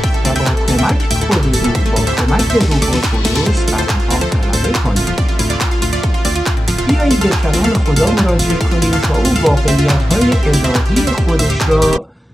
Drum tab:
HH |xxoxxxoxxxoxxxox|xxoxxxoxxxoxxxox|xxoxxxoxxxoxxxox|xxoxxxoxxxoxxxox|
CP |----x-------x---|---xx-------x---|----x-------x---|---xx-------x---|
SD |----------------|--------oo-oo-oo|----------------|----------------|
T2 |----------o--o--|--o---o------o-o|----------o--o--|--o---o------o-o|
BD |o---o---o---o---|o---o---o---o---|o---o---o---o---|o---o---o---o---|

HH |xxoxxxoxxxoxxxox|xxoxxxoxxxoxxxox|xxoxxxoxxxoxxxox|
CP |----x-------x---|---xx-------x---|----x-------x---|
SD |----------------|----------------|----------------|
T2 |----------o--o--|--o---o------o-o|----------o--o--|
BD |o---o---o---o---|o---o---o---o---|o---o---o---o---|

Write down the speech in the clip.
و با کمک خود او با کمک روح القدس بر اونها غلبه کنیم. بیایید به کلام خدا مراجعه کنیم تا او واقعیت های الهی خودش را